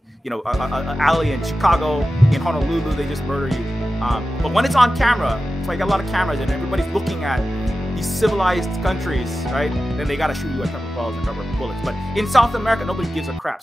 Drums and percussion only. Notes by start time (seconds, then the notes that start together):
0.54 kick, closed hi-hat
1.13 snare, closed hi-hat
1.72 kick, closed hi-hat
2.02 kick
2.32 snare, closed hi-hat
2.62 kick
2.77 snare
2.91 kick, closed hi-hat
3.51 snare, closed hi-hat
3.66 snare
4.10 kick, closed hi-hat
4.40 kick
4.70 snare, closed hi-hat
4.99 kick
5.29 kick, closed hi-hat
5.89 snare, closed hi-hat
6.04 snare
6.48 kick, closed hi-hat
6.78 kick
7.07 snare, closed hi-hat
7.37 kick
7.67 kick, closed hi-hat
8.27 snare, closed hi-hat
8.86 kick, closed hi-hat
9.16 kick
9.46 snare
9.76 mid tom
9.91 floor tom
10.05 kick, closed hi-hat
10.64 snare, closed hi-hat
11.24 kick, closed hi-hat
11.54 kick
11.83 snare, closed hi-hat
12.43 kick, closed hi-hat
13.03 snare, closed hi-hat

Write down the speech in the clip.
you know, a, a, a alley in Chicago, in Honolulu, they just murder you. Um, but when it's on camera, that's why you got a lot of cameras and everybody's looking at these civilized countries, right? Then they got to shoot you with pepper balls and rubber bullets. But in South America, nobody gives a crap.